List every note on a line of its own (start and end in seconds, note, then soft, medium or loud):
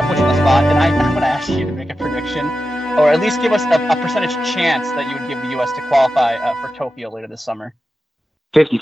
0.00 0.13 B1 medium
0.00 0.14 B1 medium
0.00 0.13 B2 medium
0.00 0.13 D3 medium
0.00 1.44 D3 loud
0.00 0.13 B3 soft
0.00 0.13 C#4 soft
0.00 0.13 D4 medium
0.00 1.44 D4 medium
0.00 0.14 F#4 medium
0.00 1.44 D5 loud
0.15 0.92 F#1 medium
0.15 0.92 F#1 loud
0.15 0.91 F#2 medium
0.15 0.90 D3 medium
0.15 0.91 B3 medium
0.15 0.92 D4 medium
0.19 0.92 F#4 medium
0.95 1.17 B1 medium
0.95 1.18 B1 medium
0.95 1.18 B2 medium
0.95 1.17 D3 medium
0.95 1.17 B3 medium
0.95 1.18 B3 soft
0.95 1.17 C#4 soft
0.95 1.18 C#4 medium
0.95 1.18 D4 medium
0.95 1.18 F#4 medium
1.47 1.70 F#1 medium
1.47 1.70 F#2 medium
1.47 1.70 E3 medium
1.47 1.70 F#3 medium
1.47 1.70 A#3 medium
1.47 1.70 A#3 soft
1.47 1.70 C#4 medium
1.47 1.70 E4 soft
1.47 1.70 F#4 medium
2.00 6.68 B1 medium
2.00 2.22 B1 medium
2.00 6.68 B3 medium
2.00 6.68 C#4 soft
2.00 6.68 D4 soft
2.00 6.68 D4 medium
2.00 6.68 B4 medium
2.00 6.70 B4 medium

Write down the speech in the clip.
to put you in the spot, and I, I'm going to ask you to make a prediction or at least give us a, a percentage chance that you would give the U.S. to qualify uh, for Tokyo later this summer? 50